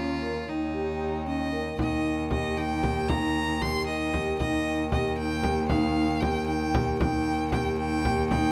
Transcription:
0.00 0.48 D#2 medium
0.00 0.17 C#4 medium
0.00 0.45 F4 medium
0.00 0.50 F4 medium
0.00 1.75 C#5 medium
0.00 0.44 A#5 medium
0.22 0.43 A#4 medium
0.48 1.76 D#2 medium
0.48 0.69 D#4 medium
0.48 1.27 D#4 medium
0.48 1.78 D#4 medium
0.48 1.78 G5 medium
0.74 1.15 G4 medium
1.26 1.47 C#4 medium
1.26 1.76 D#5 medium
1.52 1.73 A#4 medium
1.78 4.39 D#2 medium
1.78 2.20 D#4 medium
1.78 8.51 D#4 medium
1.78 8.51 A#4 medium
1.78 2.28 D#5 medium
1.78 8.51 G5 medium
1.78 frame drum medium
2.31 2.51 G4 medium
2.31 2.59 D#5 medium
2.31 frame drum medium
2.57 2.78 D#4 medium
2.57 3.11 G5 medium
2.83 3.03 G4 medium
2.83 frame drum medium
3.09 3.50 D#4 medium
3.09 3.63 A#5 loud
3.09 frame drum medium
3.61 3.82 G4 medium
3.61 3.86 C6 loud
3.61 frame drum medium
3.87 4.08 D#4 medium
3.87 4.36 D#5 medium
4.13 4.34 G4 medium
4.13 frame drum medium
4.39 7.00 D#2 medium
4.39 4.81 D#4 medium
4.39 4.88 D#5 medium
4.39 frame drum medium
4.92 5.12 G4 medium
4.92 5.16 D#5 medium
4.92 frame drum medium
5.18 5.38 D#4 medium
5.18 5.66 G5 medium
5.43 5.64 G4 medium
5.43 frame drum medium
5.69 6.11 D#4 medium
5.69 6.22 F5 medium
5.69 frame drum medium
5.96 frame drum soft
6.21 6.42 G4 medium
6.21 6.46 G5 medium
6.21 frame drum medium
6.47 6.68 D#4 medium
6.47 6.96 G5 medium
6.47 frame drum soft
6.74 6.95 G4 medium
6.74 frame drum medium
6.99 8.51 D#2 medium
6.99 7.41 D#4 medium
6.99 7.48 G5 medium
6.99 frame drum medium
7.52 7.73 G4 medium
7.52 7.77 G5 medium
7.52 frame drum medium
7.78 7.99 D#4 medium
7.78 8.27 G5 medium
8.04 8.25 G4 medium
8.04 frame drum medium
8.30 8.51 D#4 medium
8.30 8.51 G5 medium
8.30 frame drum medium

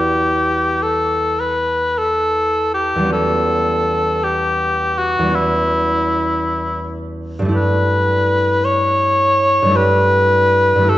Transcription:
0.00 2.94 E2 soft
0.00 2.98 G3 soft
0.00 3.01 B3 soft
0.00 3.50 E4 soft
0.00 3.07 F#4 soft
0.00 0.84 G4 medium
0.82 1.41 A4 soft
1.40 2.00 B4 medium
1.98 2.73 A4 soft
2.74 3.11 G4 medium
2.96 5.18 E2 soft
2.96 5.21 G3 soft
3.02 5.24 B3 soft
3.02 5.28 C#4 soft
3.08 5.30 F#4 soft
3.12 4.25 A4 medium
4.23 5.00 G4 medium
4.98 5.36 F#4 medium
5.19 7.51 E2 soft
5.19 7.41 G3 soft
5.25 9.15 B3 soft
5.25 7.56 C#4 soft
5.31 7.00 E4 soft
5.31 7.58 F#4 soft
7.39 9.61 G2 soft
7.39 9.64 G3 soft
7.45 9.67 A3 soft
7.45 9.70 E4 soft
7.51 9.73 G4 soft
7.51 8.66 B4 medium
8.64 9.78 C#5 medium
9.62 10.74 G2 soft
9.62 10.77 G3 soft
9.68 10.80 A3 soft
9.68 10.83 E4 soft
9.74 10.87 G4 soft
9.74 10.91 B4 medium
10.75 10.98 G2 soft
10.75 10.98 G3 soft
10.81 10.98 A3 soft
10.81 10.98 E4 soft
10.88 10.98 G4 soft
10.88 10.98 A4 medium

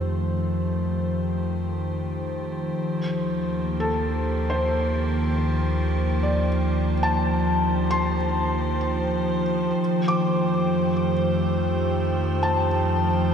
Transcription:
0.00 2.73 F2 medium
0.00 13.33 D#3 medium
0.00 13.33 F3 medium
0.00 2.78 A3 medium
0.00 13.33 G4 medium
0.00 13.33 C5 medium
2.79 9.74 D#2 medium
3.17 9.79 A#3 medium
3.80 6.93 A4 medium
4.50 6.46 C5 medium
6.23 9.42 D5 soft
7.03 8.14 A5 medium
7.91 11.11 C6 medium
9.79 13.33 F2 medium
9.79 13.33 C6 medium
10.02 13.33 A3 medium
10.08 12.67 D6 medium
12.43 13.33 A5 medium

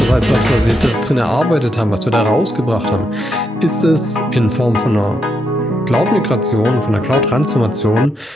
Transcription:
0.00 0.71 G#1 medium
0.00 0.89 B2 medium
0.00 0.90 D#3 medium
0.00 0.89 G#3 medium
0.00 0.92 B3 medium
0.10 kick loud
0.10 tambourine soft
0.22 0.29 G#3 medium
0.22 snare medium
0.22 ride medium
0.28 snare medium
0.28 ride medium
0.34 0.44 B3 medium
0.34 0.44 D#4 medium
0.34 0.44 G#4 loud
0.34 snare medium
0.34 ride medium
0.34 tambourine medium
0.40 snare medium
0.40 ride medium
0.45 0.57 G#3 medium
0.45 snare loud
0.45 clap loud
0.45 ride medium
0.45 tambourine medium
0.58 kick medium
0.58 tambourine soft
0.69 0.86 D#1 loud
0.69 snare loud
0.69 ride medium
0.82 0.92 F#3 medium
0.82 snare loud
0.82 ride medium
0.82 tambourine medium
0.93 8.05 B2 medium
0.93 8.05 D#3 medium
0.93 1.04 G#3 medium
0.93 8.05 G#3 medium
0.93 1.04 B3 medium
0.93 1.04 D#4 medium
0.93 4.73 D#4 medium
0.93 1.04 G#4 loud
1.05 1.28 G#3 medium
1.29 1.36 C#4 medium
1.41 1.58 B3 medium
1.41 1.58 D#4 medium
1.41 1.58 G#4 medium
1.64 1.76 F#4 medium
1.77 1.87 B3 medium
1.88 2.11 F#3 medium
2.12 2.35 G#3 medium
2.12 2.22 B3 medium
2.12 2.22 D#4 medium
2.12 2.22 G#4 medium
2.25 2.41 B3 medium
2.25 2.41 D#4 medium
2.25 2.41 G#4 medium
2.36 2.83 B3 medium
2.84 2.95 G#3 medium
2.84 3.01 B3 medium
2.84 3.01 D#4 medium
2.84 3.01 G#4 medium
2.96 3.19 G#3 medium
3.20 3.26 C#4 medium
3.32 3.42 B3 loud
3.32 3.42 D#4 medium
3.32 3.42 G#4 loud
3.56 3.67 F#4 medium
3.68 3.78 B3 medium
3.80 4.02 F#3 medium
4.03 4.26 G#3 medium
4.15 4.25 B3 medium
4.15 4.25 D#4 medium
4.15 4.25 G#4 medium
4.27 4.74 B3 medium
4.75 4.86 G#3 medium
4.75 4.85 B3 medium
4.75 4.85 D#4 medium
4.75 8.05 G#4 medium
4.75 4.85 G#4 loud
4.87 5.10 G#3 medium
5.11 5.17 C#4 medium
5.22 5.39 B3 medium
5.22 5.39 D#4 medium
5.22 5.39 G#4 medium
5.46 5.57 F#4 medium
5.59 5.69 B3 medium
5.70 5.93 F#3 medium
5.94 6.17 G#3 medium
5.94 6.03 B3 medium
5.94 6.03 D#4 medium
5.94 6.03 G#4 medium
6.06 6.22 B3 medium
6.06 6.22 D#4 medium
6.06 6.22 G#4 medium
6.18 6.64 B3 medium
6.65 6.76 G#3 medium
6.65 6.81 B3 medium
6.65 6.81 D#4 medium
6.65 6.81 G#4 medium
6.78 7.00 G#3 medium
7.01 7.07 C#4 medium
7.13 7.23 B3 medium
7.13 7.23 D#4 medium
7.13 7.23 G#4 loud
7.37 7.47 F#4 medium
7.49 7.59 B3 medium
7.60 7.71 F#3 medium
7.84 7.96 G#3 medium
7.96 8.05 B3 medium
7.96 8.05 D#4 medium
7.96 8.05 G#4 medium

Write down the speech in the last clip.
Das heißt, was, was wir da drin erarbeitet haben, was wir da rausgebracht haben, ist es in Form von einer Cloud-Migration, von einer Cloud-Transformation